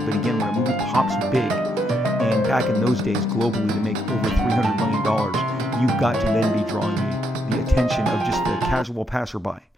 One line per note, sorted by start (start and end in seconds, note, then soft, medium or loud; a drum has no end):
0.00 0.21 D3 medium
0.00 0.39 D3 medium
0.00 pandeiro soft
0.12 0.50 G#3 medium
0.12 0.50 C4 medium
0.12 0.50 F4 medium
0.12 pandeiro medium
0.24 0.38 D3 loud
0.24 pandeiro medium
0.40 0.88 G#2 medium
0.40 0.93 D3 medium
0.40 0.55 G#5 medium
0.40 pandeiro medium
0.54 0.92 G#3 medium
0.54 0.92 C4 medium
0.54 0.92 F4 medium
0.54 0.69 C5 medium
0.54 pandeiro soft
0.66 0.82 F5 medium
0.66 pandeiro medium
0.79 0.95 G#5 medium
0.79 pandeiro medium
0.94 1.31 G2 medium
0.94 1.48 G2 medium
0.94 1.31 F3 medium
0.94 1.32 B3 medium
0.94 1.32 D#4 medium
0.94 1.10 A5 loud
0.94 pandeiro medium
1.09 1.23 F5 medium
1.09 pandeiro soft
1.21 1.36 D5 medium
1.21 pandeiro medium
1.34 1.47 D3 loud
1.34 1.50 F5 medium
1.34 pandeiro medium
1.50 2.03 D3 medium
1.50 1.74 F3 medium
1.50 1.86 G3 medium
1.50 1.74 B3 medium
1.50 1.74 D#4 medium
1.50 1.64 D#5 medium
1.50 pandeiro medium
1.65 1.78 G4 soft
1.65 pandeiro soft
1.77 1.95 F3 medium
1.77 1.95 B3 medium
1.77 1.95 D#4 medium
1.77 1.91 B4 medium
1.77 pandeiro medium
1.89 2.05 B2 medium
1.89 2.04 D5 medium
1.89 pandeiro medium
2.05 2.57 C3 medium
2.05 2.40 C3 medium
2.05 2.28 G3 medium
2.05 2.29 A#3 medium
2.05 2.29 D#4 medium
2.05 2.18 D#5 medium
2.05 pandeiro medium
2.20 2.33 C#5 medium
2.20 pandeiro soft
2.31 2.58 G3 medium
2.31 2.58 A#3 medium
2.31 2.58 D#4 medium
2.31 2.45 C5 medium
2.31 pandeiro medium
2.44 2.57 C3 loud
2.44 2.59 A#4 medium
2.44 pandeiro medium
2.60 3.12 G2 medium
2.60 3.41 G3 medium
2.60 2.77 C5 medium
2.60 pandeiro medium
2.74 3.11 G3 medium
2.74 3.11 A#3 medium
2.74 3.11 D#4 medium
2.74 pandeiro soft
2.87 pandeiro medium
2.99 pandeiro medium
3.15 3.67 C3 medium
3.15 3.65 G3 medium
3.15 3.66 A#3 medium
3.15 3.66 D#4 medium
3.15 pandeiro medium
3.29 pandeiro soft
3.41 pandeiro medium
3.53 3.66 G3 medium
3.53 pandeiro medium
3.69 4.22 G2 medium
3.69 3.86 G3 soft
3.69 3.86 A#3 medium
3.69 4.04 C4 medium
3.69 3.86 D#4 medium
3.69 pandeiro medium
3.84 pandeiro soft
3.95 4.22 G3 medium
3.95 4.22 A#3 medium
3.95 4.22 D#4 medium
3.95 pandeiro medium
4.08 4.23 C3 medium
4.08 pandeiro medium
4.24 4.59 G2 medium
4.24 4.77 G2 medium
4.24 4.34 F3 medium
4.24 4.34 A#3 medium
4.24 4.34 C#4 medium
4.24 pandeiro medium
4.38 4.75 F3 medium
4.38 4.75 A#3 medium
4.38 4.75 C#4 medium
4.38 4.52 F#5 medium
4.38 pandeiro soft
4.50 4.65 G5 medium
4.50 pandeiro medium
4.63 4.76 G2 loud
4.63 4.78 A5 medium
4.63 pandeiro medium
4.78 5.31 G2 medium
4.78 5.25 C#3 medium
4.78 4.95 F3 medium
4.78 4.95 A#3 medium
4.78 4.96 C#4 medium
4.78 4.93 A#5 medium
4.78 pandeiro medium
4.93 5.06 C6 medium
4.93 pandeiro soft
5.05 5.24 F3 medium
5.05 5.24 A#3 medium
5.05 5.24 C#4 medium
5.05 5.19 C#6 loud
5.05 pandeiro medium
5.18 5.33 B5 medium
5.18 pandeiro medium
5.34 5.57 C3 medium
5.34 5.86 C3 medium
5.34 5.43 E3 medium
5.34 5.43 A#3 medium
5.34 5.44 C#4 medium
5.34 5.72 C6 loud
5.34 pandeiro medium
5.48 5.84 E3 medium
5.48 5.84 A#3 medium
5.48 5.85 C#4 medium
5.48 pandeiro soft
5.60 5.85 C3 medium
5.60 pandeiro medium
5.72 5.87 G#5 medium
5.72 pandeiro medium
5.88 6.40 G2 medium
5.88 6.13 C#3 medium
5.88 6.04 E3 medium
5.88 6.05 A#3 medium
5.88 6.05 C#4 medium
5.88 6.02 G5 medium
5.88 pandeiro medium
6.02 6.16 A#4 medium
6.02 pandeiro soft
6.14 6.43 E3 medium
6.14 6.41 E3 medium
6.14 6.41 A#3 medium
6.14 6.41 C#4 medium
6.14 6.28 C#5 medium
6.14 pandeiro medium
6.26 6.41 E5 medium
6.26 pandeiro medium
6.42 6.78 F3 medium
6.42 6.95 F3 medium
6.42 6.66 C4 medium
6.42 6.66 D#4 medium
6.42 6.66 G#4 medium
6.42 6.59 D#5 medium
6.42 pandeiro medium
6.57 pandeiro soft
6.69 6.96 C4 medium
6.69 6.96 D#4 medium
6.69 6.96 G#4 medium
6.69 pandeiro medium
6.81 6.95 F3 loud
6.81 pandeiro soft
6.97 7.79 C3 medium
6.97 7.50 C3 medium
6.97 pandeiro medium
7.11 7.49 C4 medium
7.11 7.49 D#4 medium
7.11 7.49 G#4 medium
7.11 pandeiro soft
7.23 pandeiro medium
7.35 pandeiro medium
7.52 8.04 F3 medium
7.52 8.03 C4 medium
7.52 8.03 D#4 medium
7.52 8.03 G#4 medium
7.52 pandeiro medium
7.66 7.80 C5 medium
7.66 pandeiro soft
7.77 7.92 D#5 medium
7.77 pandeiro medium
7.90 8.03 C3 medium
7.90 8.05 G5 medium
7.90 pandeiro medium
8.06 8.59 C3 medium
8.06 8.41 F3 loud
8.06 8.23 C4 medium
8.06 8.23 D#4 medium
8.06 8.24 G#4 medium
8.06 8.20 G#5 loud
8.06 pandeiro medium
8.20 8.34 G5 medium
8.20 pandeiro soft
8.32 8.59 C4 medium
8.32 8.59 D#4 medium
8.32 8.60 G#4 medium
8.32 8.47 A#5 loud
8.32 pandeiro medium
8.45 8.58 F3 medium
8.45 8.60 G#5 medium
8.45 pandeiro medium
8.61 8.82 F3 medium
8.61 8.78 D#4 medium
8.61 8.78 F#4 medium
8.61 8.78 A4 medium
8.61 8.75 A5 medium
8.61 pandeiro medium
8.76 8.82 C5 medium
8.76 pandeiro soft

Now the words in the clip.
But again, when a movie pops big And back in those days, globally, to make over $300 million, you've got to then be drawing the, the attention of just the casual passerby,